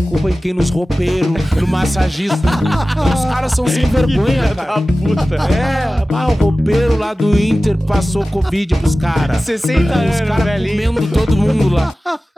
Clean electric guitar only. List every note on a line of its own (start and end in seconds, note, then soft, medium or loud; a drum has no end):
0.00 0.10 F3 medium
0.15 0.38 D#3 medium
0.60 0.83 F3 medium
1.22 1.44 D#3 medium
1.53 muted clean electric guitar stroke loud
1.83 2.05 C#3 medium
2.31 2.41 D#3 medium
2.45 2.57 F3 medium
2.62 2.84 D#3 medium
3.06 3.29 F3 medium
3.67 3.89 D#3 medium
3.97 4.20 D#3 loud
4.27 4.50 C#3 medium
4.76 4.86 D#3 medium
4.89 5.01 F3 medium
5.06 5.28 D#3 medium
5.50 5.72 F3 medium
6.10 6.33 D#3 medium
6.40 6.63 D#3 loud
6.72 6.95 C#3 medium
7.20 7.30 D#3 medium
7.33 7.46 F3 medium
7.51 7.73 D#3 medium
7.95 8.17 F3 medium
8.86 9.08 D#3 loud
9.16 9.39 C#3 medium
9.64 9.74 D#3 medium
9.77 9.89 F3 medium
9.95 10.17 D#3 medium
10.37 10.60 F3 medium
10.99 11.22 D#3 medium
11.28 11.51 D#3 loud
11.59 11.82 C#3 medium